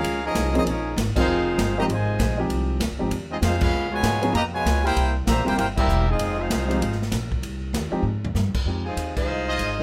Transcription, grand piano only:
X:1
M:4/4
L:1/8
Q:"Swing" 1/4=195
K:Fm
V:1 name="Grand piano"
z3 [F,B,CDA] z3 [F,A,CEB]- | [F,A,CEB]2 z [F,A,CEG] z3 [F,A,CEG]- | [F,A,CEG]2 z [F,A,CEG] z4 | z3 [F,_CDEA] z4 |
z3 [G,B,C=EG] z4 | z3 [F,A,CEG] z4 | z3 [F,A,CEG] z4 | [F,A,CEG] z6 [F,A,CEB] |]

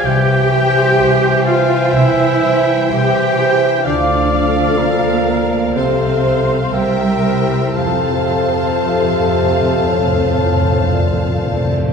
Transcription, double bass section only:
X:1
M:4/4
L:1/8
Q:1/4=62
K:F
V:1 name="Double bass section" clef=bass
C,,2 C,,2 C,,2 C,,2 | D,,4 C,,2 C,,2 | F,,8 |]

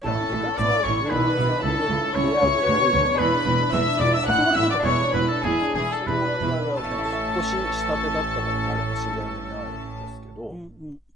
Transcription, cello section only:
X:1
M:3/4
L:1/8
Q:1/4=104
K:A
V:1 name="Cello section" clef=bass
A,, A,, A,, A,, B,, B,, | C,, C,, C,, C,, D,, D,, | E,, E,, E,, E,, A,, A,, | E,, E,, E,, E,, E,, E,, |
A,,6- | A,,6 |]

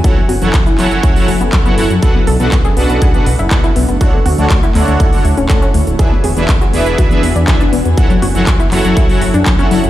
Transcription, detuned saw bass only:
X:1
M:4/4
L:1/16
Q:1/4=121
K:F#m
V:1 name="Detuned saw bass" clef=bass
z2 F,,, F,,, z2 F,,, F,,, z2 F,,, F,,, z2 F,,, F,, | z2 B,,, B,,, z2 B,,, B,,, z2 B,,, F,,, z2 B,,, F,,, | z2 D,, D,, z2 D,, D,, z2 D,, D,,, z2 D,, D,,, | z2 E,,, E,,, z2 E,,, E,,, z2 E,,, E,, z2 E,,, E,, |
z2 F,,, F,,, z2 F,,, F,,, z2 F,,, F,, z2 F,,, F,,, |]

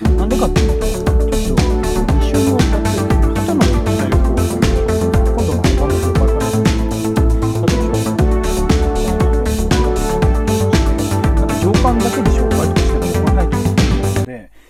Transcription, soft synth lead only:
X:1
M:4/4
L:1/16
Q:1/4=118
K:Gmix
V:1 name="Soft synth lead"
^F2 F2 A8 F4 | A4 E4 E3 F3 E2 | F2 F2 A8 G4 | A4 E4 E3 F3 E2 |
^F2 F2 A8 F2 A2- | A4 E4 E3 F3 G2 | A2 G2 A8 z4 |]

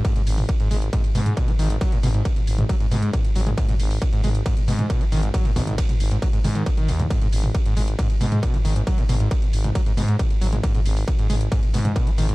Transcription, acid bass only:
X:1
M:4/4
L:1/16
Q:1/4=136
K:G#m
V:1 name="Acid bass" clef=bass
G,, G,, z3 G,, G, z G,, z B,, G,, B,, F, D, G,, | F, G,, B,, G,, z3 G,, F, G,, B,, G,, z2 F, G, | G,, G,, z3 G,, G, z G,, z B,, G,, B,, F, D, G,, | F, G,, B,, G,, z3 G,, F, G,, D, D, B,, D, G,, G,, |
G,, G,, z3 G,, G, z G,, z B,, G,, B,, F, D, G,, | F, G,, B,, G,, z3 G,, F, G,, B,, G,, z2 F, G, | G,, G,, z3 G,, G, z G,, z B,, G,, B,, F, D, G,, |]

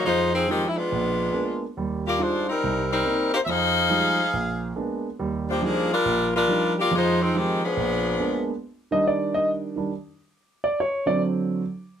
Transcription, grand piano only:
X:1
M:4/4
L:1/8
Q:"Swing" 1/4=140
K:Eb
V:1 name="Grand piano"
z8 | z8 | z8 | z8 |
z8 | z e d e z4 | z d _d =d z4 |]
V:2 name="Grand piano" clef=bass
F,,2 [F,A,E] z B,,,2 [A,B,_CD] z | [E,,G,]2 [G,DEF] z C,,2 [B,CE] z | F,,2 [F,G,A,E] z B,,,2 [A,B,_CD] z | [E,,G,]2 [F,G,DE] z B,,,2 [F,G,DE] z |
[F,,F,]2 [F,A,E] z B,,,2 [A,B,_CD] z | z [E,G,D]4 [E,G,D] z2 | z3 [D,^F,C]3 z2 |]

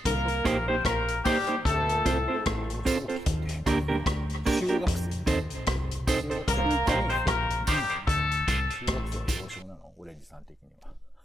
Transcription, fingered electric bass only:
X:1
M:4/4
L:1/16
Q:"Swing 16ths" 1/4=75
K:Cdor
V:1 name="Fingered electric bass" clef=bass
C,,2 B,,,2 B,,,2 z2 D,,2 C,, z A,,,2 z2 | E,,2 D,,2 D,,2 z2 F,,2 E,, z C,,2 z2 | C,,2 B,,,2 B,,,2 z2 D,,2 C,, z A,,,2 z2 |]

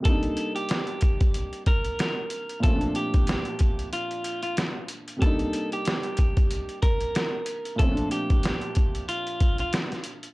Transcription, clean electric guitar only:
X:1
M:4/4
L:1/16
Q:"Swing 16ths" 1/4=93
K:Cdor
V:1 name="Clean electric guitar"
A3 G6- G B6 | A2 G6 F3 F z4 | A3 G6- G B6 | A2 G6 F3 F z4 |]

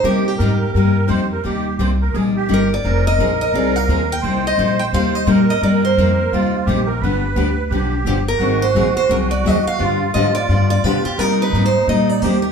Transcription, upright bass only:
X:1
M:4/4
L:1/8
Q:"Swing" 1/4=172
K:Cm
V:1 name="Upright bass" clef=bass
C,2 A,,2 G,,2 F,,2 | E,,2 C,,2 B,,,2 G,,,2 | F,,,2 B,,,2 C,,2 E,,2 | C,,2 B,,,2 E,,2 B,,2 |
G,,2 F,,2 E,,2 B,,,2 | G,,,2 D,,2 =B,,,2 G,,,2 | A,,,2 B,,, z C,,2 E,, z | G,,2 A,,2 G,,2 =B,, z |
C,2 A,,2 B,,2 E,,2 |]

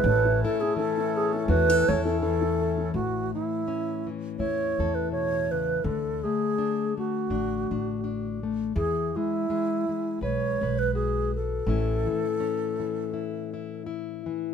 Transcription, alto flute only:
X:1
M:4/4
L:1/16
Q:"Swing" 1/4=82
K:A
V:1 name="Alto flute"
B2 A G A2 G A B2 c A A4 | F2 E6 c3 B c2 B2 | A2 G4 F8 z2 | G2 E6 c3 B G2 A2- |
A12 z4 |]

